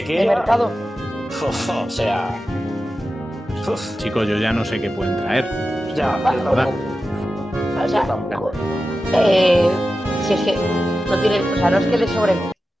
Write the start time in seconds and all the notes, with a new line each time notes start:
Already playing: D#2 D#3 G3 A#3 G4 A#4
0.45 G#2 C4 G#4 C5, concert bass drum, snare, crash
0.62 D#3 G#3 C4 D#4
0.79 D#3 G#3 C4 C#4
0.96 D#2 C4 G#4 C5, concert bass drum, snare
1.13 D#3 G#3 C4
1.29 D#3 G#3 C4 C#4 A#4 C#5, snare
1.46 A#2 A#3, concert bass drum, snare
1.63 G3 A#3
1.80 G3 A#3
1.97 A#2 A#3 D#4 G4 A#4, concert bass drum, snare
2.14 G3 A#3 C#4
2.30 G3 A#3
2.47 G#2 F3 C4 C#4 F4, concert bass drum, snare, crash
2.64 G#3 C4 D#4
2.81 G#3 C4 C#4
2.97 D#2 D#3 C4 D#4, concert bass drum, snare
3.14 G#3 A#3 C4
3.32 G#3 C4, snare
3.48 G#2 G#3 D#4 G#4, concert bass drum, snare
3.66 G#3 C4
3.83 G#3 C4
3.99 D#2 G#3 D#4 C5 D#5, concert bass drum, snare
4.17 G#3 A#3 C4
4.33 G#3 C4
4.49 C#2 C#4 F4 C#5 F5, concert bass drum, snare, crash
4.66 G#3 A#3 C#4 F4
4.83 G#3 C#4 F4
4.99 G#1 F4 C#5 F5, concert bass drum, snare
5.17 G#3 C#4 F4
5.33 G#3 C#4 F4 F#4 C#5 F#5, snare
5.50 D#2 D#4, concert bass drum, snare
5.67 F#3 C4 D#4
5.84 F#3 C4 D#4
6.00 D#2 C4 D#4 C5 D#5, concert bass drum, snare
6.18 F#3 C4 D#4
6.34 F#3 C4 D#4
6.51 C#2 A#3 C#4 G4 A#4, concert bass drum, snare, crash
6.68 F3 C#4 D#4 F4
6.85 F3 C#4 F4
7.01 G#1 G#3 F4 G#4, concert bass drum, snare
7.18 F3 C#4 D#4 F4
7.36 F3 C#4 F4, snare
7.52 C#2 C#4 F4 G#4 C#5, concert bass drum, snare
7.69 F3 C#4 F4
7.86 F3 C#4 F4
8.02 G#1, concert bass drum, snare
8.20 F3 C#4 F4
8.37 F3 C#4 F4
8.52 D#2 A#3 D#4 G4 A#4, concert bass drum, snare, crash
8.71 G3 C#4 D#4
8.87 G3 C4 C#4 D#4
9.03 A#1 A#3 G4 A#4, concert bass drum, snare
9.21 G3 C#4 D#4
9.36 G3 C4 C#4 D#4 G#4 C5, snare
9.54 G#2 G#3, concert bass drum, snare
9.71 G#3 C4 D#4
9.88 G#3 C4 D#4
10.03 D#2 G#3 C4 D#4 G#4, concert bass drum, snare
10.21 G#3 C4 D#4
10.38 G#3 C4 D#4
10.54 F2 G#3 C4 G#4 C5, concert bass drum, snare, crash
10.72 G#3 C4 F4
10.88 G#3 C4 F4
11.05 C2 C4 G#4 C5, concert bass drum, snare
11.23 G#3 C4 F4
11.39 G#3 C4 C#4 F4 A#4 C#5, snare
11.55 A#1 A#3, concert bass drum, snare
11.72 F3 G#3 A#3 F4
11.88 F3 A#3 F4
12.05 F2 A#3 C#4 F4 A#4, concert bass drum, snare
12.23 F3 A#3 D#4 F4
12.38 F3 A#3 C#4 F4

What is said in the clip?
De chequera. mercado. O sea, pues, chicos, yo ya no sé qué pueden traer. O sea, ya, de yo verdad. tampoco. O sea, Yo tampoco. Eh, si es que no tienen, o sea, no es que les sobren,